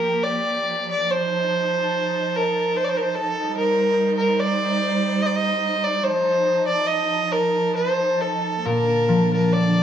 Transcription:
0.00 3.51 F3 medium
0.00 1.05 A#3 medium
0.00 1.05 G4 medium
0.00 0.25 A#4 medium
0.24 0.88 D5 medium
0.91 1.12 D5 medium
1.06 8.61 D#4 medium
1.06 3.51 A5 medium
1.10 2.38 C5 medium
2.36 2.78 A#4 medium
2.77 2.86 C5 medium
2.84 2.91 D5 medium
2.89 2.98 C5 medium
2.97 3.04 A#4 soft
3.03 3.16 C5 medium
3.15 3.55 A4 medium
3.55 6.01 G3 medium
3.55 4.13 A#4 medium
3.55 6.01 C5 medium
4.17 4.40 A#4 medium
4.39 5.24 D5 medium
5.22 5.37 D5 medium
5.22 5.28 D#5 medium
5.36 5.86 D#5 medium
5.84 6.05 D5 medium
6.03 8.63 F3 medium
6.03 6.66 C5 medium
6.03 9.82 A5 medium
6.67 6.88 D5 medium
6.87 7.33 D#5 medium
7.32 7.74 A#4 medium
7.75 8.23 C5 medium
8.21 8.67 A4 medium
8.64 9.82 A#2 medium
8.64 9.82 D3 medium
8.64 9.82 A#3 medium
8.64 9.31 A#4 medium
9.09 9.82 F3 soft
9.33 9.54 A#4 medium
9.53 9.82 D4 soft
9.53 9.82 D5 medium

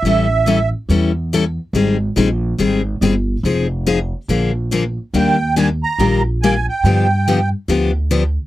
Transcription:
0.00 0.71 A1 medium
0.00 0.69 E5 medium
0.05 0.25 E3 medium
0.05 0.26 G3 medium
0.05 0.26 C#4 medium
0.05 0.26 E4 medium
0.05 0.26 A4 medium
0.46 0.57 E3 medium
0.46 0.58 G3 medium
0.46 0.58 C#4 medium
0.46 0.58 E4 medium
0.46 0.58 A4 medium
0.89 1.57 E2 medium
0.89 1.10 E3 medium
0.89 1.10 G3 medium
0.89 1.11 C#4 medium
0.89 1.11 E4 medium
0.89 1.11 A4 medium
1.33 1.43 E3 medium
1.33 1.43 G3 medium
1.33 1.44 C#4 medium
1.33 1.44 E4 medium
1.33 1.44 A4 medium
1.73 2.07 G#1 medium
1.73 1.95 D#3 medium
1.73 1.95 G3 medium
1.73 1.96 C4 medium
1.73 1.96 D#4 medium
1.73 1.96 G#4 medium
2.16 2.52 A#1 medium
2.16 2.27 D#3 medium
2.16 2.28 G3 medium
2.16 2.28 C4 medium
2.16 2.28 D#4 medium
2.16 2.28 G#4 medium
2.58 2.95 G#1 medium
2.58 2.80 D#3 medium
2.58 2.80 G3 medium
2.58 2.80 C4 medium
2.58 2.80 D#4 medium
2.58 2.81 G#4 medium
3.01 3.37 G1 medium
3.01 3.13 D#3 medium
3.01 3.13 G3 medium
3.01 3.13 C4 medium
3.01 3.13 D#4 loud
3.01 3.14 G#4 medium
3.43 4.11 F1 medium
3.43 3.65 F3 medium
3.43 3.66 C4 medium
3.43 3.66 D#4 medium
3.43 3.66 G#4 medium
3.86 3.97 F3 medium
3.86 3.98 C4 medium
3.86 3.98 D#4 medium
3.86 3.98 G#4 medium
4.28 4.96 A#1 medium
4.28 4.50 D3 medium
4.28 4.50 F3 medium
4.28 4.50 A#3 medium
4.28 4.51 D4 medium
4.28 4.51 G#4 medium
4.71 4.82 D3 medium
4.71 4.83 F3 medium
4.71 4.83 A#3 medium
4.71 4.83 D4 medium
4.71 4.83 G#4 loud
5.14 5.81 D#2 medium
5.14 5.35 D#3 medium
5.14 5.35 G3 medium
5.14 5.35 A#3 medium
5.14 5.35 D4 medium
5.14 5.36 G4 medium
5.14 5.55 G5 medium
5.56 5.67 D#3 medium
5.56 5.67 G3 medium
5.56 5.68 A#3 medium
5.56 5.68 D4 medium
5.56 5.68 G4 medium
5.56 5.69 G#5 medium
5.83 6.22 A#5 loud
5.98 6.66 A#1 medium
5.98 6.20 D#3 medium
5.98 6.20 G3 medium
5.98 6.20 A#3 medium
5.98 6.21 D4 medium
5.98 6.21 G4 medium
6.42 6.53 D#3 medium
6.42 6.54 G3 medium
6.42 6.54 A#3 medium
6.42 6.54 D4 medium
6.42 6.54 G4 medium
6.42 6.66 G#5 medium
6.69 7.49 G5 medium
6.84 7.52 G2 medium
6.84 7.05 D3 medium
6.84 7.06 F3 medium
6.84 7.06 B3 medium
6.84 7.06 D4 medium
6.84 7.06 G4 medium
7.28 7.38 D3 medium
7.28 7.38 F3 medium
7.28 7.38 B3 medium
7.28 7.38 D4 medium
7.28 7.39 G4 medium
7.68 8.36 D2 medium
7.68 7.90 D3 medium
7.68 7.90 F3 medium
7.68 7.90 B3 medium
7.68 7.90 D4 medium
7.68 7.90 G4 medium
8.11 8.22 D3 medium
8.11 8.22 F3 medium
8.11 8.22 B3 medium
8.11 8.22 D4 medium
8.11 8.23 G4 loud

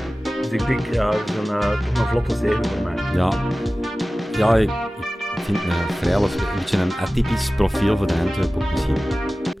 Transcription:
0.00 0.22 C2 medium
0.00 0.21 C4 medium
0.00 0.21 D#4 medium
0.00 0.22 G4 medium
0.00 0.22 A#4 medium
0.25 0.55 C4 medium
0.25 0.42 D#4 medium
0.25 0.55 D#4 medium
0.25 0.56 G4 medium
0.25 0.56 C5 medium
0.25 closed hi-hat medium
0.43 closed hi-hat soft
0.59 0.75 C2 medium
0.59 0.76 A#3 loud
0.59 0.90 A#3 medium
0.59 0.91 D4 medium
0.59 0.91 F4 medium
0.59 0.91 A#4 medium
0.59 kick loud
0.59 closed hi-hat medium
0.79 snare medium
0.93 kick loud
0.93 closed hi-hat medium
1.12 1.20 D4 loud
1.12 snare medium
1.28 snare loud
1.28 closed hi-hat medium
1.45 closed hi-hat soft
1.61 2.95 C2 medium
1.61 1.78 F4 medium
1.61 closed hi-hat medium
1.81 snare soft
1.95 2.12 A#3 loud
1.95 closed hi-hat medium
2.13 kick medium
2.29 3.28 A#3 medium
2.29 3.28 D4 medium
2.29 3.29 F4 medium
2.29 3.29 D5 medium
2.29 closed hi-hat medium
2.47 2.57 D4 loud
2.64 snare loud
2.64 closed hi-hat medium
2.98 3.28 C2 medium
2.98 3.15 F4 medium
3.31 3.48 C2 loud
3.31 4.68 A#3 medium
3.31 3.49 A#3 loud
3.31 4.68 D4 medium
3.31 4.69 F4 medium
3.31 4.69 A#4 medium
3.31 kick loud
3.31 closed hi-hat medium
3.51 snare medium
3.66 kick medium
3.66 closed hi-hat medium
3.83 3.93 D4 medium
3.83 closed hi-hat soft
3.99 snare loud
3.99 closed hi-hat medium
4.19 snare soft
4.34 4.68 C2 medium
4.34 4.51 F4 medium
4.34 closed hi-hat medium
4.52 kick medium
4.68 4.85 A#3 loud
5.02 5.13 D5 medium
5.21 5.35 D5 medium
5.37 snare medium
5.54 5.69 D5 medium
5.54 snare medium
5.71 5.87 A#4 loud
5.71 snare medium
5.89 snare medium
6.04 6.20 C2 loud
6.04 6.36 C4 medium
6.04 6.36 D#4 medium
6.04 6.36 G4 medium
6.04 6.36 A#4 medium
6.04 kick loud
6.04 closed hi-hat medium
6.04 crash medium
6.24 snare medium
6.38 6.56 A#3 medium
6.38 kick medium
6.38 closed hi-hat medium
6.58 snare medium
6.72 snare loud
6.72 closed hi-hat medium
6.90 7.06 C4 medium
6.90 closed hi-hat soft
7.06 8.40 C2 medium
7.06 closed hi-hat medium
7.24 7.73 D#4 medium
7.24 snare soft
7.40 closed hi-hat medium
7.59 kick loud
7.74 7.92 A#3 medium
7.74 8.73 C4 medium
7.74 8.73 D#4 medium
7.74 8.74 G4 medium
7.74 8.74 D5 loud
7.74 closed hi-hat medium
8.09 snare loud
8.09 closed hi-hat medium
8.26 8.42 C4 medium
8.43 8.73 D#2 medium
8.43 kick loud
8.43 closed hi-hat medium
8.61 9.09 D#4 medium
8.61 kick medium
8.76 8.93 C2 loud
8.76 9.53 C4 medium
8.76 9.53 D#4 medium
8.76 9.53 G4 medium
8.76 9.53 A#4 medium
8.76 kick loud
8.76 closed hi-hat medium
8.96 snare medium
9.11 9.28 A#3 medium
9.11 kick loud
9.11 closed hi-hat medium
9.29 closed hi-hat soft
9.45 snare loud
9.45 closed hi-hat medium

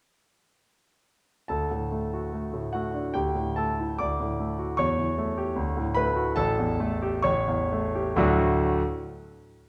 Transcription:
1.48 3.10 D2 soft
1.48 2.69 A4 soft
1.48 2.73 A5 medium
1.71 2.04 A2 soft
1.92 2.25 A3 soft
2.13 2.45 F#4 soft
2.33 2.65 A3 soft
2.54 2.86 A2 soft
2.73 3.07 A3 soft
2.73 3.12 F#4 soft
2.73 3.14 F#5 medium
2.94 3.14 D4 soft
3.14 3.98 D2 soft
3.14 3.54 G4 soft
3.14 3.57 G5 medium
3.35 3.70 A2 soft
3.56 3.92 A3 soft
3.56 3.97 A4 soft
3.56 3.99 A5 medium
3.80 4.00 E4 soft
3.99 4.77 D2 soft
3.99 4.75 D5 soft
3.99 4.79 D6 medium
4.20 4.52 A2 soft
4.40 4.71 A3 soft
4.59 4.79 F#4 soft
4.77 5.55 E2 soft
4.77 5.93 C#5 medium
4.77 5.96 C#6 medium
4.98 5.30 E3 soft
5.18 5.50 A3 soft
5.38 5.58 G4 soft
5.56 6.34 D2 medium
5.77 6.09 A2 soft
5.95 6.29 A3 soft
5.95 6.34 B4 medium
5.95 6.36 B5 medium
6.16 6.37 F#4 soft
6.36 7.22 A1 medium
6.36 7.20 A4 medium
6.36 7.24 A5 medium
6.58 6.93 E2 medium
6.80 7.16 A3 soft
7.02 7.25 G4 soft
7.22 8.15 A1 medium
7.22 8.13 C#5 medium
7.22 8.17 C#6 medium
7.48 7.86 E2 soft
7.72 8.09 A3 soft
7.95 8.18 G4 soft
8.16 8.64 D2 medium
8.16 8.65 A2 medium
8.16 8.65 F#3 medium
8.16 8.65 A3 medium
8.16 8.65 D4 medium
8.16 8.65 F#4 medium
8.16 8.65 D6 medium

